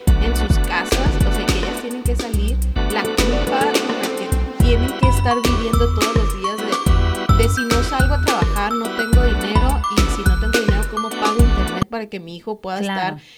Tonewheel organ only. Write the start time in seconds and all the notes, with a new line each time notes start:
0.07 A3 B3 D4 F#4
0.50 A3 B3 D4 F#4
0.92 A3 B3 D4 F#4
1.20 A3 B3 D4 F#4
1.62 A3 B3 D4 F#4
2.76 A3 B3 D4 F#4
3.18 A3 B3 D4 F#4
3.46 A3 B3 D4 F#4
3.89 A3 B3 D4 F#4
4.60 G3 B3 E4 F#4
5.02 G3 B3 E4 F#4
5.45 G3 B3 E4 F#4
6.58 G3 B3 E4 F#4
6.86 G3 B3 E4 F#4
7.29 G3 B3 E4 F#4
7.71 G3 B3 E4 F#4
8.84 G3 B3 E4 F#4
9.13 A3 B3 D4 F#4
9.55 A3 B3 D4 F#4
9.98 A3 B3 D4 F#4
11.11 A3 B3 D4 F#4
11.39 A3 B3 D4 F#4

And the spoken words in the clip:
en sus casas, o sea, y que ellas tienen que salir, la culpa con la que tienen que estar viviendo todos los días de, de si no salgo a trabajar, no tengo dinero y si no tengo dinero, ¿cómo pago internet para que mi hijo pueda estar